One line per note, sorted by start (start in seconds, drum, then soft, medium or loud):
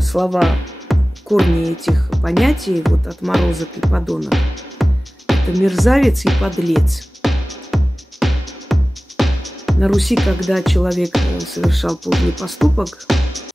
0.18 shaker medium
0.32 shaker soft
0.42 kick loud
0.42 snare loud
0.42 shaker soft
0.67 shaker medium
0.81 shaker soft
0.91 kick loud
0.91 shaker soft
1.16 shaker medium
1.29 shaker soft
1.39 kick loud
1.39 snare loud
1.39 shaker soft
1.64 shaker medium
1.78 shaker soft
1.88 kick loud
1.88 shaker soft
2.12 kick medium
2.12 shaker medium
2.27 shaker soft
2.37 kick loud
2.37 snare loud
2.37 shaker soft
2.62 shaker medium
2.76 shaker soft
2.86 kick loud
2.86 shaker soft
3.11 shaker medium
3.24 shaker soft
3.34 kick loud
3.34 snare loud
3.34 shaker soft
3.59 shaker medium
3.73 shaker soft
3.83 kick loud
3.83 shaker soft
4.08 shaker medium
4.22 shaker soft
4.32 kick loud
4.32 snare loud
4.32 shaker soft
4.57 shaker medium
4.71 shaker soft
4.81 kick loud
4.81 shaker soft
5.06 shaker medium
5.19 shaker soft
5.29 kick loud
5.29 snare loud
5.29 shaker soft
5.54 shaker medium
5.68 shaker soft
5.78 kick loud
5.78 shaker soft
6.03 kick medium
6.03 shaker medium
6.17 shaker soft
6.27 kick loud
6.27 snare loud
6.27 shaker soft
6.52 shaker medium
6.66 shaker soft
6.76 kick loud
6.76 shaker soft
7.01 shaker medium
7.15 shaker soft
7.25 kick loud
7.25 snare loud
7.25 shaker soft
7.50 shaker medium
7.63 shaker soft
7.73 kick loud
7.73 shaker soft
7.98 shaker medium
8.12 shaker soft
8.22 kick loud
8.22 snare loud
8.22 shaker soft
8.47 shaker medium
8.61 shaker soft
8.71 kick loud
8.71 shaker soft
8.96 shaker medium
9.10 shaker soft
9.19 kick loud
9.19 snare loud
9.19 shaker soft
9.45 shaker medium
9.58 shaker soft
9.68 kick loud
9.68 shaker soft
9.93 kick medium
9.93 shaker medium
10.07 shaker soft
10.17 kick loud
10.17 snare loud
10.17 shaker soft
10.42 shaker medium
10.56 shaker soft
10.66 kick loud
10.66 shaker soft
10.91 shaker medium
11.05 shaker soft
11.15 kick loud
11.15 snare loud
11.15 shaker soft
11.40 shaker medium
11.53 shaker soft
11.64 kick loud
11.64 shaker soft
11.89 shaker medium
12.02 shaker soft
12.12 kick loud
12.12 snare loud
12.12 shaker soft
12.37 shaker medium
12.51 shaker soft
12.61 kick loud
12.61 shaker soft
12.86 shaker medium
13.00 shaker soft
13.10 kick loud
13.10 snare loud
13.10 shaker soft
13.35 shaker medium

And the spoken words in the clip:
слова, корни этих понятий, вот отморозок и подонок, это мерзавец и подлец. На Руси, когда человек э, совершал подлый поступок,